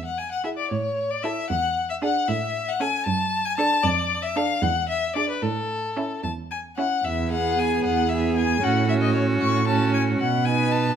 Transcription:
Already playing: cello E2
0.05 violin F#5
0.18 violin G#5
0.32 violin F#5
0.44 viola E4, violin G#4 E5
0.58 violin D5
0.71 cello A2, violin C#5
1.10 violin D5
1.23 viola E4, violin A4 E5
1.50 cello E2, violin F#5
1.90 violin E5
2.02 viola D4, violin G#4 F#5
2.28 cello A2, violin E5
2.69 violin F#5
2.80 viola C#4, violin A4 G#5
3.06 cello F#2, violin A5
3.45 violin G#5
3.58 viola D4, violin A4 A5
3.83 cello F2, violin D5
4.23 violin E5
4.36 viola D4, violin A4 F5
4.62 cello E2, violin F#5
4.89 violin E5
5.16 viola D4, violin G#4 D5
5.29 violin B4
5.42 cello A2, violin A4
5.97 viola C#4, violin E4
6.23 cello E2, violin A5
6.51 violin G#5
6.77 viola C#4, violin E4 F#5
7.05 cello E2, violin E5
7.31 viola B3, violin G#4 F#5
7.59 violin G#5
7.84 cello E2, violin F#5
8.09 viola B3, violin G#4 E5
8.37 violin G#5
8.63 cello A2, viola C#4, violin F#4 F#5
8.89 viola C#4, violin F#4 E5
9.02 violin D#5
9.14 violin C#5
9.41 cello A2, violin C#6
9.68 viola C#4, violin F#4 A5
9.94 violin G#5
10.20 cello B2, violin F#5
10.45 viola D#4, violin B4 G#5
10.72 violin A5

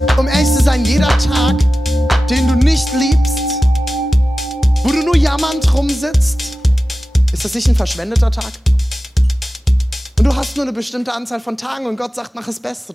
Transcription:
Already playing: ambient pad D4 C5 F5 A5
0.09 kick, clap, closed hi-hat
0.34 sub bass D2, open hi-hat, low conga
0.47 closed hi-hat
0.60 kick, closed hi-hat
0.73 open hi-hat
0.85 sub bass D2, open hi-hat
0.98 closed hi-hat, low conga
1.10 kick, clap, closed hi-hat
1.23 sub bass D2, closed hi-hat
1.35 sub bass D2, clap, open hi-hat
1.48 closed hi-hat, low conga
1.61 kick, closed hi-hat
1.74 closed hi-hat
1.86 sub bass D2, open hi-hat
1.93 ambient pad G5
2.11 kick, clap, closed hi-hat
2.36 sub bass D2, open hi-hat
2.49 closed hi-hat
2.61 kick, closed hi-hat
2.74 closed hi-hat
2.87 open hi-hat
3.00 closed hi-hat
3.12 kick, closed hi-hat
3.25 closed hi-hat
3.37 open hi-hat
3.50 closed hi-hat
3.62 kick, closed hi-hat
3.75 closed hi-hat
3.87 open hi-hat
4.13 kick, closed hi-hat
4.38 open hi-hat
4.51 closed hi-hat
4.63 kick, closed hi-hat
4.76 open hi-hat
4.88 open hi-hat
5.01 closed hi-hat
5.13 kick, closed hi-hat
5.26 closed hi-hat
5.39 open hi-hat
5.52 closed hi-hat
5.64 kick, closed hi-hat
5.77 closed hi-hat
5.89 open hi-hat
6.14 kick, closed hi-hat
6.39 open hi-hat
6.52 closed hi-hat
6.65 kick, closed hi-hat
6.78 closed hi-hat
6.90 open hi-hat
7.03 closed hi-hat
7.15 kick, closed hi-hat
7.28 closed hi-hat
7.40 open hi-hat
7.53 closed hi-hat
7.65 kick, closed hi-hat
7.78 closed hi-hat
7.91 open hi-hat
8.16 kick, closed hi-hat
8.41 open hi-hat
8.54 closed hi-hat
8.66 kick, closed hi-hat
8.79 open hi-hat
8.91 open hi-hat
9.05 closed hi-hat
9.17 kick, closed hi-hat
9.30 closed hi-hat
9.42 open hi-hat
9.55 closed hi-hat
9.67 kick, closed hi-hat
9.80 closed hi-hat
9.92 open hi-hat
10.05 closed hi-hat
10.18 kick, closed hi-hat
10.31 closed hi-hat
10.43 open hi-hat
10.56 closed hi-hat

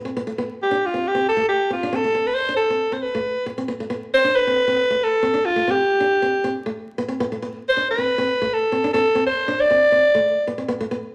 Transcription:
0.05 nylon-string guitar C4
0.17 nylon-string guitar B3
0.27 nylon-string guitar A3
0.38 nylon-string guitar B3
0.63 alto saxophone G4
0.71 nylon-string guitar D4
0.86 alto saxophone F4
0.94 nylon-string guitar C4
1.08 alto saxophone G4
1.15 nylon-string guitar C4
1.29 alto saxophone A4
1.37 nylon-string guitar A3
1.49 alto saxophone G4
1.70 nylon-string guitar C4, alto saxophone F4
1.83 nylon-string guitar D4
1.93 nylon-string guitar C4, alto saxophone A4
2.04 nylon-string guitar A3
2.15 nylon-string guitar C4
2.27 alto saxophone B4
2.34 alto saxophone C5
2.49 nylon-string guitar D4
2.56 alto saxophone A4
2.70 nylon-string guitar C4
2.92 nylon-string guitar C4, alto saxophone C5
3.02 alto saxophone B4
3.15 nylon-string guitar A3
3.46 muted nylon-string guitar stroke
3.58 nylon-string guitar C4
3.68 nylon-string guitar B3
3.80 nylon-string guitar A3
3.90 nylon-string guitar B3
4.14 alto saxophone C5
4.24 nylon-string guitar D4
4.36 alto saxophone B4
4.47 nylon-string guitar C4
4.68 nylon-string guitar C4
4.90 nylon-string guitar A3
5.04 alto saxophone A4
5.23 nylon-string guitar C4
5.34 nylon-string guitar D4
5.45 alto saxophone F4
5.56 nylon-string guitar A3
5.68 nylon-string guitar C4, alto saxophone G4
6.00 nylon-string guitar D4
6.22 nylon-string guitar C4
6.44 nylon-string guitar C4
6.66 nylon-string guitar A3
6.98 nylon-string guitar B3
7.08 nylon-string guitar C4
7.20 nylon-string guitar B3
7.32 nylon-string guitar A3
7.42 nylon-string guitar B3
7.69 alto saxophone C5
7.77 nylon-string guitar D4
7.91 alto saxophone B4
7.98 nylon-string guitar C4
8.18 nylon-string guitar C4
8.42 nylon-string guitar A3
8.53 alto saxophone A4
8.72 nylon-string guitar C4
8.84 nylon-string guitar D4
8.93 nylon-string guitar C4, alto saxophone A4
9.15 nylon-string guitar C4
9.27 alto saxophone C5
9.48 nylon-string guitar D4
9.60 alto saxophone D5
9.71 nylon-string guitar C4
9.92 nylon-string guitar C4
10.15 nylon-string guitar A3
10.47 nylon-string guitar B3
10.58 nylon-string guitar C4
10.68 nylon-string guitar B3
10.80 nylon-string guitar A3
10.91 nylon-string guitar B3

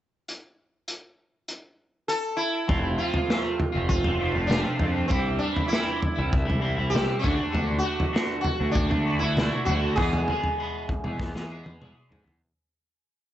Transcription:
0.28 closed hi-hat
0.88 closed hi-hat
1.48 closed hi-hat
2.08 sitar A4, closed hi-hat
2.37 sitar E4
2.67 picked electric bass F1, clean electric guitar F2 C3 F3 A3 C4 F4, kick, floor tom
2.98 clean electric guitar F3 A3 C4 F4, sitar F4
3.14 floor tom
3.28 clean electric guitar F2 C3 F3 A3 C4 F4, snare
3.60 muted clean electric guitar stroke, floor tom
3.72 picked electric bass F1, clean electric guitar F3 A3 C4 F4
3.89 sitar F4, kick, floor tom
4.04 picked electric bass F1, clean electric guitar F3 A3 C4 F4, floor tom
4.18 clean electric guitar F3 A3 C4 F4
4.34 picked electric bass F1, clean electric guitar F3 A3 C4 F4
4.47 clean electric guitar F2 C3 F3 A3 C4 F4, sitar D4, mid tom
4.51 snare
4.63 clean electric guitar F3 A3 C4 F4
4.79 picked electric bass F2, clean electric guitar F3 A3 C4 F4, floor tom
4.94 clean electric guitar F3 A3 C4 F4
5.08 picked electric bass C2, clean electric guitar C3 E3 G3 C4, sitar C4, kick, floor tom
5.12 clean electric guitar E4
5.39 clean electric guitar E3 G3 C4, sitar D4
5.43 clean electric guitar E4
5.56 floor tom
5.68 clean electric guitar C3 E3, sitar E4
5.72 clean electric guitar G3 C4 E4, snare
6.01 muted clean electric guitar stroke, floor tom
6.16 picked electric bass C2, clean electric guitar G3 C4 E4
6.33 kick, floor tom
6.45 clean electric guitar G3 C4 E4
6.50 picked electric bass C2, floor tom
6.60 clean electric guitar E3 G3 C4 E4
6.76 picked electric bass C2, clean electric guitar G3 C4 E4
6.90 clean electric guitar C3 E3 G3 C4 E4, sitar G4
6.95 snare, mid tom
7.06 clean electric guitar G3 C4 E4
7.19 clean electric guitar D3 A3 D4 F#4, sitar D4
7.24 picked electric bass D2, kick, floor tom
7.36 clean electric guitar A3 D4 F#4
7.50 picked electric bass D2, clean electric guitar D3 A3 D4 F#4
7.55 floor tom
7.79 sitar F#4
7.83 clean electric guitar A3 D4 F#4
8.00 floor tom
8.12 clean electric guitar D3 A3 D4 F#4, snare
8.41 sitar F#4, muted clean electric guitar stroke, floor tom
8.58 picked electric bass D2, clean electric guitar A3 D4 F#4
8.71 sitar D4, kick
8.76 floor tom
8.89 picked electric bass D2, clean electric guitar A3 D4 F#4, floor tom
9.05 clean electric guitar D3 A3 D4 F#4
9.19 picked electric bass D2, clean electric guitar D4 F#4, sitar E4
9.23 clean electric guitar A3
9.37 clean electric guitar D3 A3 D4 F#4, snare, mid tom
9.53 clean electric guitar A3 D4 F#4
9.65 clean electric guitar D3 A3 D4, sitar F#4, floor tom
9.69 picked electric bass D2, clean electric guitar F#4
9.81 clean electric guitar A3 D4 F#4
9.96 clean electric guitar E2 B2 E3 G#3 B3 G#4, picked electric bass E2, sitar G#4, kick, floor tom
10.13 floor tom
10.28 clean electric guitar E3 G#3 B3 G#4, floor tom
10.44 floor tom
10.58 clean electric guitar E2 B2 E3 G#3 B3 G#4
10.89 muted clean electric guitar stroke, kick, floor tom
11.04 picked electric bass E2, clean electric guitar E3 G#3 B3 G#4, mid tom
11.20 kick, snare
11.35 picked electric bass E2, clean electric guitar E3 G#3 B3 G#4, snare
11.49 clean electric guitar E3 G#3 B3 G#4
11.64 picked electric bass E2, clean electric guitar E3 G#3 B3 G#4, high tom
11.79 clean electric guitar E2 B2 E3 G#3 B3 G#4, mid tom
11.95 clean electric guitar E3 G#3 B3 G#4
12.09 picked electric bass G#2, clean electric guitar E3 G#3 B3 G#4, floor tom
12.23 picked electric bass E2, clean electric guitar E3 G#3 B3 G#4
12.28 floor tom

